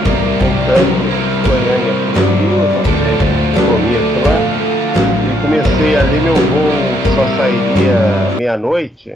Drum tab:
CC |x---x---x---x---|x---x---x---x---|x---x---x---x---|
SD |--o-o-------o--o|----o-------o---|----o-------o--o|
BD |o-o-----o-------|o-o-----o-------|o-o-----o-------|